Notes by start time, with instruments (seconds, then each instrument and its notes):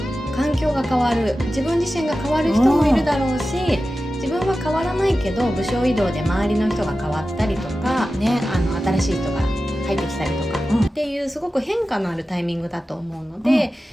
Already playing: fingered electric bass G#1, clean electric guitar A#2 F3 G#3, synth keys C4 C#4 F4 G#4
0.00 electric slide guitar C5
0.13 shaker
0.26 fingered electric bass C#2, clean electric guitar C#4, closed hi-hat, shaker
0.42 shaker
0.54 fingered electric bass A#1, clean electric guitar F3, electric slide guitar A#4, kick, closed hi-hat, shaker
0.69 shaker
0.83 fingered electric bass D#2, clean electric guitar G#3, electric slide guitar G#4, cross-stick, closed hi-hat, shaker
1.00 shaker
1.11 fingered electric bass C#2, clean electric guitar F3, electric slide guitar G#4, cross-stick, closed hi-hat, shaker
1.27 shaker
1.38 fingered electric bass G#1, clean electric guitar G#2, synth keys A#3 C4 D#4, electric slide guitar A#4, kick, cross-stick, closed hi-hat, shaker
1.43 synth keys F#4
1.55 shaker
1.68 clean electric guitar G#2, closed hi-hat, shaker
1.85 shaker
1.96 clean electric guitar F#3, electric slide guitar A#4, closed hi-hat, shaker
2.12 fingered electric bass G#1, cross-stick, shaker
2.25 clean electric guitar C4, electric slide guitar C5, closed hi-hat, shaker
2.40 shaker
2.54 fingered electric bass F#1, clean electric guitar D#4, closed hi-hat, shaker
2.70 shaker
2.82 fingered electric bass C2, clean electric guitar F#3, electric slide guitar A#4, kick, closed hi-hat, shaker
2.97 shaker
3.11 fingered electric bass G#1, clean electric guitar C4, electric slide guitar G#4, cross-stick, closed hi-hat, shaker
3.28 shaker
3.39 fingered electric bass C2, clean electric guitar F#3, electric slide guitar G#4, cross-stick, closed hi-hat, shaker
3.56 shaker
3.66 fingered electric bass B1, clean electric guitar B2, synth keys B3 C#4 D#4, electric slide guitar A#4, kick, cross-stick, closed hi-hat, shaker
3.71 synth keys F#4
3.84 shaker
3.96 clean electric guitar B2, closed hi-hat, shaker
4.14 shaker
4.25 clean electric guitar F#3, closed hi-hat, shaker
4.41 fingered electric bass A#1, cross-stick, shaker
4.53 electric slide guitar B4, closed hi-hat, shaker
4.69 shaker
4.82 fingered electric bass G#1, clean electric guitar D#4, closed hi-hat, shaker
4.98 shaker
5.10 fingered electric bass F#1, clean electric guitar F#3, electric slide guitar A#4, kick, closed hi-hat, shaker
5.25 shaker
5.39 fingered electric bass F1, synth keys A#3 C#4 D#4 F4, clean electric guitar A#3, electric slide guitar F#4, cross-stick, closed hi-hat, shaker
5.47 synth keys F#4
5.56 shaker
5.68 fingered electric bass A#1, clean electric guitar F#3, cross-stick, closed hi-hat, shaker
5.84 shaker
5.97 fingered electric bass G#1, clean electric guitar A#3, electric slide guitar F4, cross-stick, closed hi-hat, shaker
6.13 shaker
6.24 fingered electric bass C#2, synth keys G#3 C4 D#4, kick, closed hi-hat, shaker
6.29 synth keys F4
6.42 shaker
6.54 clean electric guitar F3, closed hi-hat, shaker
6.70 fingered electric bass C2, cross-stick, shaker
6.83 clean electric guitar G#3, closed hi-hat, shaker
6.98 shaker
7.11 fingered electric bass F2, clean electric guitar C4, closed hi-hat, shaker
7.28 shaker
7.40 fingered electric bass C2, clean electric guitar F3, kick, snare, closed hi-hat, shaker
7.55 snare, shaker
7.68 fingered electric bass D#2, synth keys G#3 C4 D#4 F4, clean electric guitar G#3, closed hi-hat, shaker
7.86 snare, shaker
7.97 clean electric guitar F3, muted fingered electric bass stroke, snare, closed hi-hat, shaker
8.13 fingered electric bass C#2, shaker
8.26 fingered electric bass C#3, clean electric guitar G#3, snare, closed hi-hat, shaker
8.41 snare, shaker
8.53 fingered electric bass D#2, clean electric guitar D#3, synth keys A#3 C#4 F4, kick, crash, ride, shaker
8.58 synth keys G4
8.71 shaker
8.83 fingered electric bass D#2, clean electric guitar C#4, ride, shaker
8.98 kick, cross-stick, shaker
9.11 fingered electric bass A#1, clean electric guitar F4, electric slide guitar C#5, ride, shaker
9.27 shaker
9.39 fingered electric bass C#2, clean electric guitar C#4, electric slide guitar C5, kick, ride, shaker
9.56 shaker
9.68 clean electric guitar G3, ride, shaker
9.83 shaker
9.96 clean electric guitar F4, electric slide guitar A#4, cross-stick, ride, shaker
10.14 shaker
10.25 fingered electric bass D#2, clean electric guitar C#4, cross-stick, ride, shaker
10.42 shaker
10.54 fingered electric bass D2, clean electric guitar F4, cross-stick, ride, shaker
10.69 shaker
10.80 fingered electric bass D#2, clean electric guitar D#3, synth keys A#3 C#4 F4, kick, ride, shaker
10.84 electric slide guitar G4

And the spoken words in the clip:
環境が変わる自分自身が変わる人もいるだろうし、自分は変わらないけど部署移動で周りの人が変わったりとか、ね。あの新しい人が入ってきたりとかうん。っていうすごく変化のあるタイミングだと思うので、